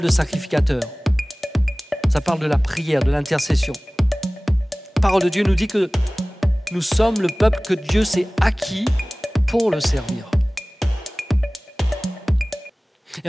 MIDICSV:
0, 0, Header, 1, 2, 480
1, 0, Start_track
1, 0, Tempo, 487805
1, 1525, Time_signature, 4, 2, 24, 8
1, 12492, End_track
2, 0, Start_track
2, 0, Title_t, "Drums"
2, 85, Note_on_c, 9, 36, 111
2, 183, Note_off_c, 9, 36, 0
2, 211, Note_on_c, 9, 42, 38
2, 309, Note_off_c, 9, 42, 0
2, 325, Note_on_c, 9, 42, 98
2, 326, Note_on_c, 9, 60, 41
2, 326, Note_on_c, 9, 64, 82
2, 423, Note_off_c, 9, 42, 0
2, 424, Note_off_c, 9, 60, 0
2, 424, Note_off_c, 9, 64, 0
2, 565, Note_on_c, 9, 36, 119
2, 663, Note_off_c, 9, 36, 0
2, 805, Note_on_c, 9, 42, 101
2, 806, Note_on_c, 9, 60, 78
2, 903, Note_off_c, 9, 42, 0
2, 904, Note_off_c, 9, 60, 0
2, 1045, Note_on_c, 9, 36, 109
2, 1144, Note_off_c, 9, 36, 0
2, 1171, Note_on_c, 9, 75, 80
2, 1269, Note_off_c, 9, 75, 0
2, 1285, Note_on_c, 9, 42, 90
2, 1383, Note_off_c, 9, 42, 0
2, 1411, Note_on_c, 9, 42, 37
2, 1412, Note_on_c, 9, 60, 42
2, 1509, Note_off_c, 9, 42, 0
2, 1510, Note_off_c, 9, 60, 0
2, 1525, Note_on_c, 9, 36, 121
2, 1624, Note_off_c, 9, 36, 0
2, 1652, Note_on_c, 9, 75, 55
2, 1750, Note_off_c, 9, 75, 0
2, 1765, Note_on_c, 9, 42, 95
2, 1863, Note_off_c, 9, 42, 0
2, 1891, Note_on_c, 9, 60, 72
2, 1990, Note_off_c, 9, 60, 0
2, 2005, Note_on_c, 9, 36, 107
2, 2103, Note_off_c, 9, 36, 0
2, 2131, Note_on_c, 9, 42, 38
2, 2229, Note_off_c, 9, 42, 0
2, 2245, Note_on_c, 9, 42, 95
2, 2245, Note_on_c, 9, 64, 84
2, 2343, Note_off_c, 9, 42, 0
2, 2344, Note_off_c, 9, 64, 0
2, 2485, Note_on_c, 9, 36, 123
2, 2485, Note_on_c, 9, 60, 38
2, 2583, Note_off_c, 9, 36, 0
2, 2583, Note_off_c, 9, 60, 0
2, 2725, Note_on_c, 9, 42, 97
2, 2725, Note_on_c, 9, 75, 57
2, 2823, Note_off_c, 9, 42, 0
2, 2824, Note_off_c, 9, 75, 0
2, 2965, Note_on_c, 9, 36, 113
2, 2965, Note_on_c, 9, 60, 74
2, 3063, Note_off_c, 9, 36, 0
2, 3064, Note_off_c, 9, 60, 0
2, 3205, Note_on_c, 9, 42, 92
2, 3303, Note_off_c, 9, 42, 0
2, 3331, Note_on_c, 9, 42, 37
2, 3331, Note_on_c, 9, 75, 60
2, 3430, Note_off_c, 9, 42, 0
2, 3430, Note_off_c, 9, 75, 0
2, 3445, Note_on_c, 9, 36, 120
2, 3544, Note_off_c, 9, 36, 0
2, 3571, Note_on_c, 9, 60, 36
2, 3571, Note_on_c, 9, 75, 53
2, 3670, Note_off_c, 9, 60, 0
2, 3670, Note_off_c, 9, 75, 0
2, 3685, Note_on_c, 9, 42, 92
2, 3783, Note_off_c, 9, 42, 0
2, 3925, Note_on_c, 9, 36, 104
2, 4024, Note_off_c, 9, 36, 0
2, 4051, Note_on_c, 9, 42, 35
2, 4052, Note_on_c, 9, 60, 76
2, 4149, Note_off_c, 9, 42, 0
2, 4150, Note_off_c, 9, 60, 0
2, 4164, Note_on_c, 9, 42, 95
2, 4166, Note_on_c, 9, 64, 77
2, 4263, Note_off_c, 9, 42, 0
2, 4264, Note_off_c, 9, 64, 0
2, 4405, Note_on_c, 9, 36, 121
2, 4504, Note_off_c, 9, 36, 0
2, 4645, Note_on_c, 9, 42, 94
2, 4646, Note_on_c, 9, 60, 37
2, 4743, Note_off_c, 9, 42, 0
2, 4744, Note_off_c, 9, 60, 0
2, 4885, Note_on_c, 9, 36, 106
2, 4983, Note_off_c, 9, 36, 0
2, 5011, Note_on_c, 9, 75, 77
2, 5109, Note_off_c, 9, 75, 0
2, 5125, Note_on_c, 9, 42, 90
2, 5125, Note_on_c, 9, 60, 68
2, 5223, Note_off_c, 9, 42, 0
2, 5223, Note_off_c, 9, 60, 0
2, 5250, Note_on_c, 9, 42, 37
2, 5349, Note_off_c, 9, 42, 0
2, 5365, Note_on_c, 9, 36, 114
2, 5464, Note_off_c, 9, 36, 0
2, 5491, Note_on_c, 9, 75, 52
2, 5589, Note_off_c, 9, 75, 0
2, 5605, Note_on_c, 9, 42, 88
2, 5703, Note_off_c, 9, 42, 0
2, 5845, Note_on_c, 9, 36, 102
2, 5845, Note_on_c, 9, 38, 90
2, 5845, Note_on_c, 9, 60, 38
2, 5943, Note_off_c, 9, 38, 0
2, 5943, Note_off_c, 9, 60, 0
2, 5944, Note_off_c, 9, 36, 0
2, 5971, Note_on_c, 9, 42, 35
2, 6069, Note_off_c, 9, 42, 0
2, 6085, Note_on_c, 9, 42, 92
2, 6085, Note_on_c, 9, 64, 77
2, 6183, Note_off_c, 9, 42, 0
2, 6183, Note_off_c, 9, 64, 0
2, 6325, Note_on_c, 9, 36, 118
2, 6325, Note_on_c, 9, 60, 71
2, 6423, Note_off_c, 9, 60, 0
2, 6424, Note_off_c, 9, 36, 0
2, 6564, Note_on_c, 9, 75, 55
2, 6565, Note_on_c, 9, 42, 89
2, 6662, Note_off_c, 9, 75, 0
2, 6663, Note_off_c, 9, 42, 0
2, 6805, Note_on_c, 9, 36, 100
2, 6805, Note_on_c, 9, 38, 85
2, 6903, Note_off_c, 9, 36, 0
2, 6903, Note_off_c, 9, 38, 0
2, 6930, Note_on_c, 9, 60, 37
2, 7029, Note_off_c, 9, 60, 0
2, 7045, Note_on_c, 9, 42, 89
2, 7143, Note_off_c, 9, 42, 0
2, 7170, Note_on_c, 9, 75, 56
2, 7171, Note_on_c, 9, 42, 35
2, 7268, Note_off_c, 9, 75, 0
2, 7269, Note_off_c, 9, 42, 0
2, 7285, Note_on_c, 9, 36, 118
2, 7383, Note_off_c, 9, 36, 0
2, 7410, Note_on_c, 9, 60, 79
2, 7508, Note_off_c, 9, 60, 0
2, 7525, Note_on_c, 9, 42, 88
2, 7623, Note_off_c, 9, 42, 0
2, 7765, Note_on_c, 9, 36, 100
2, 7765, Note_on_c, 9, 38, 92
2, 7863, Note_off_c, 9, 36, 0
2, 7863, Note_off_c, 9, 38, 0
2, 7890, Note_on_c, 9, 42, 33
2, 7989, Note_off_c, 9, 42, 0
2, 8004, Note_on_c, 9, 60, 41
2, 8004, Note_on_c, 9, 64, 80
2, 8005, Note_on_c, 9, 42, 85
2, 8103, Note_off_c, 9, 42, 0
2, 8103, Note_off_c, 9, 60, 0
2, 8103, Note_off_c, 9, 64, 0
2, 8245, Note_on_c, 9, 36, 115
2, 8343, Note_off_c, 9, 36, 0
2, 8484, Note_on_c, 9, 60, 75
2, 8485, Note_on_c, 9, 42, 90
2, 8582, Note_off_c, 9, 60, 0
2, 8583, Note_off_c, 9, 42, 0
2, 8724, Note_on_c, 9, 38, 89
2, 8725, Note_on_c, 9, 36, 105
2, 8823, Note_off_c, 9, 36, 0
2, 8823, Note_off_c, 9, 38, 0
2, 8850, Note_on_c, 9, 75, 72
2, 8948, Note_off_c, 9, 75, 0
2, 8965, Note_on_c, 9, 42, 82
2, 9063, Note_off_c, 9, 42, 0
2, 9090, Note_on_c, 9, 60, 40
2, 9091, Note_on_c, 9, 42, 34
2, 9188, Note_off_c, 9, 60, 0
2, 9189, Note_off_c, 9, 42, 0
2, 9205, Note_on_c, 9, 36, 109
2, 9303, Note_off_c, 9, 36, 0
2, 9330, Note_on_c, 9, 75, 49
2, 9428, Note_off_c, 9, 75, 0
2, 9445, Note_on_c, 9, 42, 88
2, 9544, Note_off_c, 9, 42, 0
2, 9570, Note_on_c, 9, 60, 81
2, 9668, Note_off_c, 9, 60, 0
2, 9685, Note_on_c, 9, 36, 97
2, 9685, Note_on_c, 9, 38, 93
2, 9783, Note_off_c, 9, 36, 0
2, 9784, Note_off_c, 9, 38, 0
2, 9812, Note_on_c, 9, 42, 36
2, 9910, Note_off_c, 9, 42, 0
2, 9924, Note_on_c, 9, 64, 79
2, 9925, Note_on_c, 9, 42, 83
2, 10022, Note_off_c, 9, 64, 0
2, 10023, Note_off_c, 9, 42, 0
2, 10164, Note_on_c, 9, 36, 109
2, 10164, Note_on_c, 9, 60, 38
2, 10262, Note_off_c, 9, 60, 0
2, 10263, Note_off_c, 9, 36, 0
2, 10404, Note_on_c, 9, 75, 53
2, 10405, Note_on_c, 9, 42, 92
2, 10503, Note_off_c, 9, 75, 0
2, 10504, Note_off_c, 9, 42, 0
2, 10644, Note_on_c, 9, 36, 95
2, 10644, Note_on_c, 9, 60, 80
2, 10645, Note_on_c, 9, 38, 92
2, 10743, Note_off_c, 9, 36, 0
2, 10743, Note_off_c, 9, 38, 0
2, 10743, Note_off_c, 9, 60, 0
2, 10885, Note_on_c, 9, 42, 85
2, 10983, Note_off_c, 9, 42, 0
2, 11010, Note_on_c, 9, 75, 54
2, 11011, Note_on_c, 9, 42, 32
2, 11108, Note_off_c, 9, 75, 0
2, 11110, Note_off_c, 9, 42, 0
2, 11125, Note_on_c, 9, 36, 117
2, 11223, Note_off_c, 9, 36, 0
2, 11249, Note_on_c, 9, 60, 41
2, 11348, Note_off_c, 9, 60, 0
2, 11365, Note_on_c, 9, 42, 85
2, 11463, Note_off_c, 9, 42, 0
2, 11605, Note_on_c, 9, 36, 102
2, 11605, Note_on_c, 9, 38, 98
2, 11703, Note_off_c, 9, 36, 0
2, 11703, Note_off_c, 9, 38, 0
2, 11730, Note_on_c, 9, 60, 86
2, 11731, Note_on_c, 9, 42, 35
2, 11828, Note_off_c, 9, 60, 0
2, 11829, Note_off_c, 9, 42, 0
2, 11844, Note_on_c, 9, 64, 82
2, 11845, Note_on_c, 9, 42, 85
2, 11943, Note_off_c, 9, 42, 0
2, 11943, Note_off_c, 9, 64, 0
2, 12085, Note_on_c, 9, 36, 112
2, 12183, Note_off_c, 9, 36, 0
2, 12211, Note_on_c, 9, 75, 67
2, 12309, Note_off_c, 9, 75, 0
2, 12324, Note_on_c, 9, 42, 89
2, 12325, Note_on_c, 9, 60, 39
2, 12423, Note_off_c, 9, 42, 0
2, 12423, Note_off_c, 9, 60, 0
2, 12492, End_track
0, 0, End_of_file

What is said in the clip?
de sacrificateur. Ça parle de la prière, de l'intercession. Parole de Dieu nous dit que nous sommes le peuple que Dieu s'est acquis pour le servir. Et